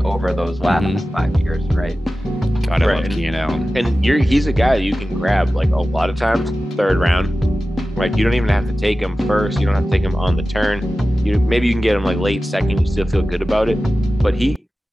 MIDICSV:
0, 0, Header, 1, 4, 480
1, 0, Start_track
1, 0, Tempo, 714286
1, 905, Time_signature, 4, 2, 24, 8
1, 9783, End_track
2, 0, Start_track
2, 0, Title_t, "FM electric piano"
2, 0, Program_c, 0, 5
2, 0, Note_on_c, 0, 50, 77
2, 0, Note_on_c, 0, 54, 70
2, 0, Note_on_c, 0, 57, 68
2, 0, Note_on_c, 0, 59, 70
2, 0, Note_on_c, 0, 66, 83
2, 394, Note_off_c, 0, 50, 0
2, 395, Note_off_c, 0, 54, 0
2, 396, Note_off_c, 0, 57, 0
2, 397, Note_off_c, 0, 59, 0
2, 398, Note_off_c, 0, 66, 0
2, 419, Note_on_c, 0, 50, 89
2, 423, Note_on_c, 0, 54, 85
2, 425, Note_on_c, 0, 57, 89
2, 427, Note_on_c, 0, 59, 82
2, 430, Note_on_c, 0, 66, 102
2, 758, Note_off_c, 0, 50, 0
2, 760, Note_off_c, 0, 54, 0
2, 761, Note_off_c, 0, 57, 0
2, 762, Note_off_c, 0, 59, 0
2, 764, Note_off_c, 0, 66, 0
2, 782, Note_on_c, 0, 52, 80
2, 785, Note_on_c, 0, 55, 71
2, 786, Note_on_c, 0, 59, 77
2, 791, Note_on_c, 0, 62, 75
2, 792, Note_on_c, 0, 67, 91
2, 1113, Note_off_c, 0, 52, 0
2, 1115, Note_off_c, 0, 55, 0
2, 1116, Note_off_c, 0, 59, 0
2, 1118, Note_off_c, 0, 62, 0
2, 1119, Note_off_c, 0, 67, 0
2, 1139, Note_on_c, 0, 52, 84
2, 1141, Note_on_c, 0, 55, 75
2, 1143, Note_on_c, 0, 59, 76
2, 1146, Note_on_c, 0, 62, 74
2, 1149, Note_on_c, 0, 66, 89
2, 1230, Note_off_c, 0, 52, 0
2, 1232, Note_off_c, 0, 55, 0
2, 1233, Note_off_c, 0, 59, 0
2, 1234, Note_off_c, 0, 62, 0
2, 1235, Note_off_c, 0, 66, 0
2, 1508, Note_on_c, 0, 49, 92
2, 1509, Note_on_c, 0, 55, 81
2, 1512, Note_on_c, 0, 57, 83
2, 1514, Note_on_c, 0, 59, 83
2, 1516, Note_on_c, 0, 66, 99
2, 1836, Note_off_c, 0, 49, 0
2, 1837, Note_off_c, 0, 55, 0
2, 1839, Note_off_c, 0, 57, 0
2, 1839, Note_off_c, 0, 59, 0
2, 1841, Note_off_c, 0, 66, 0
2, 1859, Note_on_c, 0, 49, 81
2, 1861, Note_on_c, 0, 55, 74
2, 1863, Note_on_c, 0, 57, 71
2, 1866, Note_on_c, 0, 59, 73
2, 1869, Note_on_c, 0, 66, 82
2, 2315, Note_off_c, 0, 49, 0
2, 2316, Note_off_c, 0, 55, 0
2, 2317, Note_off_c, 0, 57, 0
2, 2318, Note_off_c, 0, 59, 0
2, 2320, Note_off_c, 0, 66, 0
2, 2339, Note_on_c, 0, 49, 91
2, 2343, Note_on_c, 0, 55, 85
2, 2345, Note_on_c, 0, 57, 82
2, 2347, Note_on_c, 0, 59, 86
2, 2350, Note_on_c, 0, 66, 102
2, 2678, Note_off_c, 0, 49, 0
2, 2680, Note_off_c, 0, 55, 0
2, 2681, Note_off_c, 0, 57, 0
2, 2682, Note_off_c, 0, 59, 0
2, 2684, Note_off_c, 0, 66, 0
2, 2705, Note_on_c, 0, 52, 79
2, 2706, Note_on_c, 0, 55, 70
2, 2708, Note_on_c, 0, 58, 73
2, 2712, Note_on_c, 0, 61, 76
2, 2715, Note_on_c, 0, 67, 87
2, 3035, Note_off_c, 0, 52, 0
2, 3035, Note_off_c, 0, 55, 0
2, 3036, Note_off_c, 0, 58, 0
2, 3038, Note_off_c, 0, 61, 0
2, 3040, Note_off_c, 0, 67, 0
2, 3062, Note_on_c, 0, 52, 81
2, 3064, Note_on_c, 0, 55, 78
2, 3066, Note_on_c, 0, 58, 73
2, 3070, Note_on_c, 0, 61, 77
2, 3071, Note_on_c, 0, 66, 89
2, 3152, Note_off_c, 0, 52, 0
2, 3153, Note_off_c, 0, 55, 0
2, 3154, Note_off_c, 0, 58, 0
2, 3156, Note_off_c, 0, 61, 0
2, 3156, Note_off_c, 0, 66, 0
2, 3428, Note_on_c, 0, 52, 89
2, 3431, Note_on_c, 0, 55, 82
2, 3431, Note_on_c, 0, 58, 82
2, 3435, Note_on_c, 0, 61, 83
2, 3437, Note_on_c, 0, 66, 95
2, 3756, Note_off_c, 0, 52, 0
2, 3758, Note_off_c, 0, 55, 0
2, 3758, Note_off_c, 0, 58, 0
2, 3760, Note_off_c, 0, 61, 0
2, 3761, Note_off_c, 0, 66, 0
2, 3780, Note_on_c, 0, 50, 77
2, 3783, Note_on_c, 0, 54, 73
2, 3787, Note_on_c, 0, 57, 66
2, 3788, Note_on_c, 0, 59, 70
2, 3792, Note_on_c, 0, 66, 84
2, 4235, Note_off_c, 0, 50, 0
2, 4237, Note_off_c, 0, 54, 0
2, 4239, Note_off_c, 0, 57, 0
2, 4239, Note_off_c, 0, 59, 0
2, 4241, Note_off_c, 0, 66, 0
2, 4260, Note_on_c, 0, 50, 92
2, 4263, Note_on_c, 0, 54, 87
2, 4266, Note_on_c, 0, 57, 82
2, 4269, Note_on_c, 0, 59, 85
2, 4270, Note_on_c, 0, 66, 102
2, 4598, Note_off_c, 0, 50, 0
2, 4600, Note_off_c, 0, 54, 0
2, 4602, Note_off_c, 0, 57, 0
2, 4603, Note_off_c, 0, 59, 0
2, 4604, Note_off_c, 0, 66, 0
2, 4629, Note_on_c, 0, 52, 81
2, 4631, Note_on_c, 0, 55, 74
2, 4633, Note_on_c, 0, 59, 73
2, 4637, Note_on_c, 0, 62, 78
2, 4638, Note_on_c, 0, 67, 90
2, 4957, Note_off_c, 0, 52, 0
2, 4958, Note_off_c, 0, 55, 0
2, 4959, Note_off_c, 0, 59, 0
2, 4961, Note_off_c, 0, 62, 0
2, 4961, Note_off_c, 0, 67, 0
2, 4979, Note_on_c, 0, 52, 81
2, 4983, Note_on_c, 0, 55, 77
2, 4986, Note_on_c, 0, 59, 76
2, 4987, Note_on_c, 0, 62, 73
2, 4991, Note_on_c, 0, 66, 89
2, 5070, Note_off_c, 0, 52, 0
2, 5072, Note_off_c, 0, 55, 0
2, 5074, Note_off_c, 0, 59, 0
2, 5074, Note_off_c, 0, 62, 0
2, 5076, Note_off_c, 0, 66, 0
2, 5347, Note_on_c, 0, 49, 88
2, 5350, Note_on_c, 0, 55, 78
2, 5354, Note_on_c, 0, 57, 81
2, 5355, Note_on_c, 0, 59, 80
2, 5358, Note_on_c, 0, 66, 96
2, 5676, Note_off_c, 0, 49, 0
2, 5677, Note_off_c, 0, 55, 0
2, 5679, Note_off_c, 0, 57, 0
2, 5680, Note_off_c, 0, 59, 0
2, 5682, Note_off_c, 0, 66, 0
2, 5699, Note_on_c, 0, 49, 77
2, 5702, Note_on_c, 0, 55, 72
2, 5705, Note_on_c, 0, 57, 69
2, 5707, Note_on_c, 0, 59, 72
2, 5709, Note_on_c, 0, 66, 84
2, 6155, Note_off_c, 0, 49, 0
2, 6156, Note_off_c, 0, 55, 0
2, 6158, Note_off_c, 0, 57, 0
2, 6159, Note_off_c, 0, 59, 0
2, 6160, Note_off_c, 0, 66, 0
2, 6181, Note_on_c, 0, 49, 89
2, 6182, Note_on_c, 0, 55, 86
2, 6186, Note_on_c, 0, 57, 86
2, 6188, Note_on_c, 0, 59, 90
2, 6191, Note_on_c, 0, 66, 100
2, 6519, Note_off_c, 0, 49, 0
2, 6520, Note_off_c, 0, 55, 0
2, 6522, Note_off_c, 0, 57, 0
2, 6522, Note_off_c, 0, 59, 0
2, 6524, Note_off_c, 0, 66, 0
2, 6547, Note_on_c, 0, 52, 83
2, 6551, Note_on_c, 0, 55, 77
2, 6552, Note_on_c, 0, 58, 75
2, 6555, Note_on_c, 0, 61, 74
2, 6557, Note_on_c, 0, 67, 90
2, 6876, Note_off_c, 0, 52, 0
2, 6878, Note_off_c, 0, 55, 0
2, 6878, Note_off_c, 0, 58, 0
2, 6880, Note_off_c, 0, 61, 0
2, 6881, Note_off_c, 0, 67, 0
2, 6903, Note_on_c, 0, 52, 84
2, 6904, Note_on_c, 0, 55, 77
2, 6907, Note_on_c, 0, 58, 75
2, 6910, Note_on_c, 0, 61, 78
2, 6912, Note_on_c, 0, 66, 97
2, 6992, Note_off_c, 0, 52, 0
2, 6993, Note_off_c, 0, 55, 0
2, 6994, Note_off_c, 0, 58, 0
2, 6996, Note_off_c, 0, 61, 0
2, 6997, Note_off_c, 0, 66, 0
2, 7266, Note_on_c, 0, 52, 94
2, 7269, Note_on_c, 0, 55, 85
2, 7270, Note_on_c, 0, 58, 79
2, 7273, Note_on_c, 0, 61, 84
2, 7277, Note_on_c, 0, 66, 97
2, 7595, Note_off_c, 0, 52, 0
2, 7597, Note_off_c, 0, 55, 0
2, 7597, Note_off_c, 0, 58, 0
2, 7599, Note_off_c, 0, 61, 0
2, 7601, Note_off_c, 0, 66, 0
2, 7620, Note_on_c, 0, 50, 75
2, 7623, Note_on_c, 0, 54, 69
2, 7626, Note_on_c, 0, 57, 72
2, 7627, Note_on_c, 0, 59, 68
2, 7630, Note_on_c, 0, 66, 89
2, 8076, Note_off_c, 0, 50, 0
2, 8077, Note_off_c, 0, 54, 0
2, 8078, Note_off_c, 0, 57, 0
2, 8079, Note_off_c, 0, 59, 0
2, 8080, Note_off_c, 0, 66, 0
2, 8099, Note_on_c, 0, 50, 99
2, 8100, Note_on_c, 0, 54, 91
2, 8102, Note_on_c, 0, 57, 84
2, 8107, Note_on_c, 0, 59, 90
2, 8110, Note_on_c, 0, 66, 99
2, 8438, Note_off_c, 0, 50, 0
2, 8438, Note_off_c, 0, 54, 0
2, 8440, Note_off_c, 0, 57, 0
2, 8442, Note_off_c, 0, 59, 0
2, 8443, Note_off_c, 0, 66, 0
2, 8467, Note_on_c, 0, 52, 86
2, 8470, Note_on_c, 0, 55, 78
2, 8473, Note_on_c, 0, 59, 77
2, 8474, Note_on_c, 0, 62, 73
2, 8477, Note_on_c, 0, 67, 88
2, 8796, Note_off_c, 0, 52, 0
2, 8797, Note_off_c, 0, 55, 0
2, 8799, Note_off_c, 0, 59, 0
2, 8800, Note_off_c, 0, 62, 0
2, 8801, Note_off_c, 0, 67, 0
2, 8822, Note_on_c, 0, 52, 88
2, 8825, Note_on_c, 0, 55, 81
2, 8828, Note_on_c, 0, 59, 80
2, 8830, Note_on_c, 0, 62, 80
2, 8832, Note_on_c, 0, 66, 95
2, 8912, Note_off_c, 0, 52, 0
2, 8913, Note_off_c, 0, 55, 0
2, 8915, Note_off_c, 0, 59, 0
2, 8916, Note_off_c, 0, 62, 0
2, 8917, Note_off_c, 0, 66, 0
2, 9187, Note_on_c, 0, 49, 94
2, 9188, Note_on_c, 0, 55, 86
2, 9191, Note_on_c, 0, 57, 85
2, 9194, Note_on_c, 0, 59, 84
2, 9196, Note_on_c, 0, 66, 99
2, 9516, Note_off_c, 0, 49, 0
2, 9517, Note_off_c, 0, 55, 0
2, 9518, Note_off_c, 0, 57, 0
2, 9519, Note_off_c, 0, 59, 0
2, 9521, Note_off_c, 0, 66, 0
2, 9540, Note_on_c, 0, 49, 81
2, 9544, Note_on_c, 0, 55, 75
2, 9546, Note_on_c, 0, 57, 75
2, 9547, Note_on_c, 0, 59, 76
2, 9551, Note_on_c, 0, 66, 85
2, 9783, Note_off_c, 0, 49, 0
2, 9783, Note_off_c, 0, 55, 0
2, 9783, Note_off_c, 0, 57, 0
2, 9783, Note_off_c, 0, 59, 0
2, 9783, Note_off_c, 0, 66, 0
2, 9783, End_track
3, 0, Start_track
3, 0, Title_t, "FM bass"
3, 0, Program_c, 1, 39
3, 0, Note_on_c, 1, 35, 93
3, 610, Note_off_c, 1, 35, 0
3, 792, Note_on_c, 1, 35, 87
3, 872, Note_off_c, 1, 35, 0
3, 904, Note_on_c, 1, 28, 100
3, 1571, Note_off_c, 1, 28, 0
3, 1624, Note_on_c, 1, 33, 97
3, 2531, Note_off_c, 1, 33, 0
3, 2585, Note_on_c, 1, 37, 98
3, 2758, Note_off_c, 1, 37, 0
3, 2826, Note_on_c, 1, 30, 94
3, 3492, Note_off_c, 1, 30, 0
3, 3546, Note_on_c, 1, 35, 94
3, 4452, Note_off_c, 1, 35, 0
3, 4632, Note_on_c, 1, 35, 86
3, 4712, Note_off_c, 1, 35, 0
3, 4746, Note_on_c, 1, 28, 97
3, 5412, Note_off_c, 1, 28, 0
3, 5465, Note_on_c, 1, 33, 96
3, 6372, Note_off_c, 1, 33, 0
3, 6424, Note_on_c, 1, 37, 104
3, 6598, Note_off_c, 1, 37, 0
3, 6665, Note_on_c, 1, 30, 96
3, 7332, Note_off_c, 1, 30, 0
3, 7385, Note_on_c, 1, 35, 96
3, 8292, Note_off_c, 1, 35, 0
3, 8470, Note_on_c, 1, 35, 87
3, 8551, Note_off_c, 1, 35, 0
3, 8584, Note_on_c, 1, 28, 94
3, 9251, Note_off_c, 1, 28, 0
3, 9304, Note_on_c, 1, 33, 97
3, 9783, Note_off_c, 1, 33, 0
3, 9783, End_track
4, 0, Start_track
4, 0, Title_t, "Drums"
4, 72, Note_on_c, 9, 42, 47
4, 139, Note_off_c, 9, 42, 0
4, 187, Note_on_c, 9, 42, 96
4, 254, Note_off_c, 9, 42, 0
4, 314, Note_on_c, 9, 42, 58
4, 381, Note_off_c, 9, 42, 0
4, 427, Note_on_c, 9, 42, 62
4, 428, Note_on_c, 9, 38, 109
4, 494, Note_off_c, 9, 42, 0
4, 495, Note_off_c, 9, 38, 0
4, 553, Note_on_c, 9, 42, 41
4, 620, Note_off_c, 9, 42, 0
4, 663, Note_on_c, 9, 42, 96
4, 730, Note_off_c, 9, 42, 0
4, 798, Note_on_c, 9, 42, 66
4, 865, Note_off_c, 9, 42, 0
4, 905, Note_on_c, 9, 36, 121
4, 913, Note_on_c, 9, 42, 61
4, 972, Note_off_c, 9, 36, 0
4, 980, Note_off_c, 9, 42, 0
4, 1034, Note_on_c, 9, 42, 43
4, 1102, Note_off_c, 9, 42, 0
4, 1145, Note_on_c, 9, 36, 107
4, 1151, Note_on_c, 9, 42, 91
4, 1212, Note_off_c, 9, 36, 0
4, 1218, Note_off_c, 9, 42, 0
4, 1274, Note_on_c, 9, 42, 70
4, 1341, Note_off_c, 9, 42, 0
4, 1388, Note_on_c, 9, 38, 115
4, 1388, Note_on_c, 9, 42, 62
4, 1455, Note_off_c, 9, 38, 0
4, 1455, Note_off_c, 9, 42, 0
4, 1515, Note_on_c, 9, 42, 47
4, 1583, Note_off_c, 9, 42, 0
4, 1627, Note_on_c, 9, 42, 98
4, 1694, Note_off_c, 9, 42, 0
4, 1751, Note_on_c, 9, 42, 68
4, 1818, Note_off_c, 9, 42, 0
4, 1865, Note_on_c, 9, 36, 115
4, 1869, Note_on_c, 9, 42, 64
4, 1932, Note_off_c, 9, 36, 0
4, 1936, Note_off_c, 9, 42, 0
4, 1990, Note_on_c, 9, 42, 46
4, 2057, Note_off_c, 9, 42, 0
4, 2107, Note_on_c, 9, 42, 91
4, 2174, Note_off_c, 9, 42, 0
4, 2232, Note_on_c, 9, 42, 63
4, 2299, Note_off_c, 9, 42, 0
4, 2345, Note_on_c, 9, 38, 121
4, 2348, Note_on_c, 9, 42, 62
4, 2412, Note_off_c, 9, 38, 0
4, 2416, Note_off_c, 9, 42, 0
4, 2471, Note_on_c, 9, 42, 43
4, 2539, Note_off_c, 9, 42, 0
4, 2591, Note_on_c, 9, 42, 101
4, 2658, Note_off_c, 9, 42, 0
4, 2714, Note_on_c, 9, 42, 62
4, 2781, Note_off_c, 9, 42, 0
4, 2825, Note_on_c, 9, 36, 122
4, 2831, Note_on_c, 9, 42, 59
4, 2893, Note_off_c, 9, 36, 0
4, 2898, Note_off_c, 9, 42, 0
4, 2953, Note_on_c, 9, 42, 44
4, 3021, Note_off_c, 9, 42, 0
4, 3066, Note_on_c, 9, 36, 106
4, 3068, Note_on_c, 9, 42, 101
4, 3133, Note_off_c, 9, 36, 0
4, 3136, Note_off_c, 9, 42, 0
4, 3192, Note_on_c, 9, 42, 67
4, 3259, Note_off_c, 9, 42, 0
4, 3306, Note_on_c, 9, 42, 69
4, 3309, Note_on_c, 9, 38, 117
4, 3373, Note_off_c, 9, 42, 0
4, 3377, Note_off_c, 9, 38, 0
4, 3429, Note_on_c, 9, 42, 42
4, 3496, Note_off_c, 9, 42, 0
4, 3546, Note_on_c, 9, 42, 93
4, 3613, Note_off_c, 9, 42, 0
4, 3674, Note_on_c, 9, 42, 68
4, 3742, Note_off_c, 9, 42, 0
4, 3786, Note_on_c, 9, 36, 113
4, 3786, Note_on_c, 9, 42, 66
4, 3853, Note_off_c, 9, 36, 0
4, 3853, Note_off_c, 9, 42, 0
4, 3917, Note_on_c, 9, 42, 42
4, 3984, Note_off_c, 9, 42, 0
4, 4020, Note_on_c, 9, 42, 83
4, 4087, Note_off_c, 9, 42, 0
4, 4147, Note_on_c, 9, 42, 60
4, 4215, Note_off_c, 9, 42, 0
4, 4264, Note_on_c, 9, 38, 121
4, 4268, Note_on_c, 9, 42, 61
4, 4331, Note_off_c, 9, 38, 0
4, 4335, Note_off_c, 9, 42, 0
4, 4393, Note_on_c, 9, 42, 45
4, 4460, Note_off_c, 9, 42, 0
4, 4507, Note_on_c, 9, 42, 96
4, 4575, Note_off_c, 9, 42, 0
4, 4635, Note_on_c, 9, 42, 63
4, 4702, Note_off_c, 9, 42, 0
4, 4746, Note_on_c, 9, 36, 115
4, 4747, Note_on_c, 9, 42, 69
4, 4813, Note_off_c, 9, 36, 0
4, 4814, Note_off_c, 9, 42, 0
4, 4872, Note_on_c, 9, 42, 37
4, 4939, Note_off_c, 9, 42, 0
4, 4986, Note_on_c, 9, 36, 103
4, 4987, Note_on_c, 9, 42, 85
4, 5053, Note_off_c, 9, 36, 0
4, 5054, Note_off_c, 9, 42, 0
4, 5111, Note_on_c, 9, 42, 62
4, 5178, Note_off_c, 9, 42, 0
4, 5225, Note_on_c, 9, 38, 106
4, 5225, Note_on_c, 9, 42, 59
4, 5292, Note_off_c, 9, 42, 0
4, 5293, Note_off_c, 9, 38, 0
4, 5352, Note_on_c, 9, 42, 39
4, 5419, Note_off_c, 9, 42, 0
4, 5464, Note_on_c, 9, 42, 97
4, 5531, Note_off_c, 9, 42, 0
4, 5591, Note_on_c, 9, 42, 63
4, 5659, Note_off_c, 9, 42, 0
4, 5703, Note_on_c, 9, 42, 65
4, 5705, Note_on_c, 9, 36, 112
4, 5770, Note_off_c, 9, 42, 0
4, 5772, Note_off_c, 9, 36, 0
4, 5832, Note_on_c, 9, 42, 39
4, 5899, Note_off_c, 9, 42, 0
4, 5946, Note_on_c, 9, 42, 85
4, 6013, Note_off_c, 9, 42, 0
4, 6073, Note_on_c, 9, 42, 58
4, 6140, Note_off_c, 9, 42, 0
4, 6179, Note_on_c, 9, 38, 118
4, 6185, Note_on_c, 9, 42, 56
4, 6246, Note_off_c, 9, 38, 0
4, 6252, Note_off_c, 9, 42, 0
4, 6309, Note_on_c, 9, 42, 46
4, 6376, Note_off_c, 9, 42, 0
4, 6433, Note_on_c, 9, 42, 98
4, 6500, Note_off_c, 9, 42, 0
4, 6552, Note_on_c, 9, 42, 61
4, 6620, Note_off_c, 9, 42, 0
4, 6664, Note_on_c, 9, 42, 66
4, 6665, Note_on_c, 9, 36, 116
4, 6731, Note_off_c, 9, 42, 0
4, 6732, Note_off_c, 9, 36, 0
4, 6791, Note_on_c, 9, 42, 43
4, 6859, Note_off_c, 9, 42, 0
4, 6904, Note_on_c, 9, 42, 100
4, 6905, Note_on_c, 9, 36, 101
4, 6971, Note_off_c, 9, 42, 0
4, 6972, Note_off_c, 9, 36, 0
4, 7027, Note_on_c, 9, 42, 55
4, 7094, Note_off_c, 9, 42, 0
4, 7141, Note_on_c, 9, 42, 60
4, 7143, Note_on_c, 9, 38, 116
4, 7208, Note_off_c, 9, 42, 0
4, 7211, Note_off_c, 9, 38, 0
4, 7270, Note_on_c, 9, 42, 41
4, 7337, Note_off_c, 9, 42, 0
4, 7384, Note_on_c, 9, 42, 87
4, 7451, Note_off_c, 9, 42, 0
4, 7512, Note_on_c, 9, 42, 61
4, 7579, Note_off_c, 9, 42, 0
4, 7618, Note_on_c, 9, 42, 62
4, 7625, Note_on_c, 9, 36, 109
4, 7686, Note_off_c, 9, 42, 0
4, 7692, Note_off_c, 9, 36, 0
4, 7753, Note_on_c, 9, 42, 44
4, 7820, Note_off_c, 9, 42, 0
4, 7867, Note_on_c, 9, 42, 89
4, 7934, Note_off_c, 9, 42, 0
4, 7987, Note_on_c, 9, 42, 53
4, 8055, Note_off_c, 9, 42, 0
4, 8101, Note_on_c, 9, 38, 103
4, 8102, Note_on_c, 9, 42, 56
4, 8169, Note_off_c, 9, 38, 0
4, 8169, Note_off_c, 9, 42, 0
4, 8229, Note_on_c, 9, 42, 44
4, 8296, Note_off_c, 9, 42, 0
4, 8344, Note_on_c, 9, 42, 86
4, 8412, Note_off_c, 9, 42, 0
4, 8471, Note_on_c, 9, 42, 65
4, 8538, Note_off_c, 9, 42, 0
4, 8584, Note_on_c, 9, 36, 109
4, 8586, Note_on_c, 9, 42, 63
4, 8652, Note_off_c, 9, 36, 0
4, 8654, Note_off_c, 9, 42, 0
4, 8709, Note_on_c, 9, 42, 45
4, 8776, Note_off_c, 9, 42, 0
4, 8825, Note_on_c, 9, 36, 104
4, 8825, Note_on_c, 9, 42, 90
4, 8892, Note_off_c, 9, 36, 0
4, 8892, Note_off_c, 9, 42, 0
4, 8951, Note_on_c, 9, 42, 60
4, 9019, Note_off_c, 9, 42, 0
4, 9065, Note_on_c, 9, 38, 98
4, 9066, Note_on_c, 9, 42, 61
4, 9133, Note_off_c, 9, 38, 0
4, 9133, Note_off_c, 9, 42, 0
4, 9187, Note_on_c, 9, 42, 39
4, 9254, Note_off_c, 9, 42, 0
4, 9308, Note_on_c, 9, 42, 97
4, 9375, Note_off_c, 9, 42, 0
4, 9431, Note_on_c, 9, 42, 59
4, 9499, Note_off_c, 9, 42, 0
4, 9545, Note_on_c, 9, 36, 107
4, 9547, Note_on_c, 9, 42, 60
4, 9612, Note_off_c, 9, 36, 0
4, 9614, Note_off_c, 9, 42, 0
4, 9676, Note_on_c, 9, 42, 41
4, 9744, Note_off_c, 9, 42, 0
4, 9783, End_track
0, 0, End_of_file